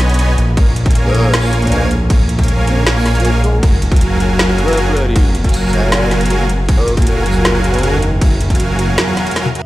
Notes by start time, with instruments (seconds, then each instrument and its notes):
Already playing: analog synth bass B1, supersaw synth B3 B4 C#5 D#5 G#5
0.09 closed hi-hat
0.14 closed hi-hat
0.19 supersaw synth B3 B4 C#5 D#5 G#5, closed hi-hat
0.38 analog synth bass A#1, closed hi-hat
0.57 supersaw synth A#3 A#4 C#5 F5 G#5, kick, closed hi-hat, crash
0.76 closed hi-hat
0.86 supersaw synth A#3 A#4 C#5 F5 G#5, kick, closed hi-hat
0.91 closed hi-hat
0.95 closed hi-hat
1.14 supersaw synth A#3 A#4 C#5 F5 G#5, closed hi-hat
1.34 snare, closed hi-hat
1.43 supersaw synth A#3 A#4 C#5 F5 G#5
1.53 closed hi-hat
1.62 closed hi-hat
1.67 closed hi-hat
1.72 supersaw synth A#3 A#4 C#5 F5 G#5, closed hi-hat
1.91 closed hi-hat
2.10 supersaw synth A#3 A#4 C#5 F5 G#5, kick, closed hi-hat, crash
2.29 closed hi-hat
2.39 supersaw synth A#3 A#4 C#5 F5 G#5, kick, closed hi-hat
2.43 closed hi-hat
2.48 closed hi-hat
2.67 supersaw synth A#3 A#4 C#5 F5 G#5, closed hi-hat
2.87 snare, closed hi-hat
2.96 supersaw synth A#3 A#4 C#5 F5 G#5
3.06 snare, closed hi-hat
3.15 closed hi-hat
3.20 closed hi-hat
3.25 supersaw synth A#3 A#4 C#5 F5 G#5, closed hi-hat
3.44 closed hi-hat
3.63 analog synth bass F#1, supersaw synth F#3 F#4 A#4 F5 G#5, kick, closed hi-hat, crash
3.82 closed hi-hat
3.92 supersaw synth F#3 F#4 A#4 F5 G#5, kick, closed hi-hat
3.96 closed hi-hat
4.01 closed hi-hat
4.20 supersaw synth F#3 F#4 A#4 F5 G#5, closed hi-hat
4.39 snare, closed hi-hat
4.49 supersaw synth F#3 F#4 A#4 F5 G#5
4.58 closed hi-hat
4.68 closed hi-hat
4.73 closed hi-hat
4.77 supersaw synth F#3 F#4 A#4 F5 G#5, closed hi-hat
4.97 closed hi-hat
5.16 supersaw synth F#3 F#4 A#4 F5 G#5, kick, closed hi-hat, crash
5.35 closed hi-hat
5.44 supersaw synth F#3 F#4 A#4 F5 G#5, kick, closed hi-hat
5.49 closed hi-hat
5.54 closed hi-hat
5.73 supersaw synth F#3 F#4 A#4 F5 G#5, closed hi-hat
5.92 snare, closed hi-hat
6.02 supersaw synth F#3 F#4 A#4 F5 G#5
6.11 snare, closed hi-hat
6.21 closed hi-hat
6.26 closed hi-hat
6.30 supersaw synth F#3 F#4 A#4 F5 G#5, closed hi-hat
6.49 closed hi-hat
6.69 supersaw synth F#3 F#4 A#4 F5 G#5, kick, closed hi-hat, crash
6.88 closed hi-hat
6.97 supersaw synth F#3 F#4 A#4 F5 G#5, kick, closed hi-hat
7.02 closed hi-hat
7.07 closed hi-hat
7.26 supersaw synth F#3 F#4 A#4 F5 G#5, closed hi-hat
7.45 snare, closed hi-hat
7.55 supersaw synth F#3 F#4 A#4 F5 G#5
7.64 closed hi-hat
7.74 closed hi-hat
7.79 closed hi-hat
7.83 supersaw synth F#3 F#4 A#4 F5 G#5, closed hi-hat
8.02 closed hi-hat
8.21 supersaw synth F#3 F#4 A#4 F5 G#5, kick, closed hi-hat, crash
8.41 closed hi-hat
8.50 supersaw synth F#3 F#4 A#4 F5 G#5, kick, closed hi-hat
8.55 closed hi-hat
8.60 closed hi-hat
8.79 supersaw synth F#3 F#4 A#4 F5 G#5, closed hi-hat
8.98 snare, closed hi-hat
9.07 supersaw synth F#3 F#4 A#4 F5 G#5
9.17 snare, closed hi-hat
9.27 supersaw synth F#3 F#4 A#4 F5 G#5, closed hi-hat
9.31 closed hi-hat
9.36 supersaw synth F#3 F#4 A#4 F5 G#5, snare, closed hi-hat
9.46 high tom
9.55 closed hi-hat